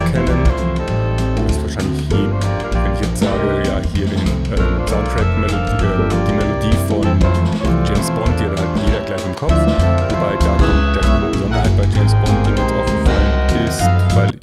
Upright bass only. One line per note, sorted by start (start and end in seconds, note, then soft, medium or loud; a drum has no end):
0.00 0.24 F1 medium
0.26 0.85 C2 medium
0.88 1.46 A1 medium
1.49 2.07 D2 medium
2.10 2.56 G1 medium
2.59 muted upright bass stroke soft
2.71 3.17 A#1 medium
3.20 3.31 A#1 medium
3.32 3.71 C2 medium
3.74 3.83 D#2 medium
3.84 3.93 E2 medium
3.94 4.23 F2 medium
4.24 4.54 C2 medium
4.55 4.84 A#1 medium
4.87 5.15 B1 medium
5.17 5.64 F1 medium
5.67 5.78 G#1 medium
5.79 6.25 G1 medium
6.28 6.39 B1 medium
6.40 6.69 C2 medium
6.71 7.00 F#2 medium
7.01 7.48 F2 medium
7.51 muted upright bass stroke soft
7.63 7.92 C2 medium
7.94 8.23 B2 medium
8.25 8.71 E2 medium
8.74 8.86 A#1 medium
9.48 9.77 D2 medium
9.78 10.08 F2 medium
10.09 10.27 E2 medium
10.28 muted upright bass stroke soft
10.40 10.70 D2 medium
10.71 11.00 C#2 medium
11.01 11.19 B1 medium
11.20 muted upright bass stroke soft
11.32 11.62 A#1 medium
11.63 11.93 F#1 medium
11.93 12.24 G#1 medium
12.25 12.55 G1 loud
12.56 12.86 A#1 medium
12.87 13.16 D2 loud
13.17 13.47 C2 medium
13.48 13.78 D#2 medium
13.79 14.09 F#2 medium
14.10 14.30 G#2 medium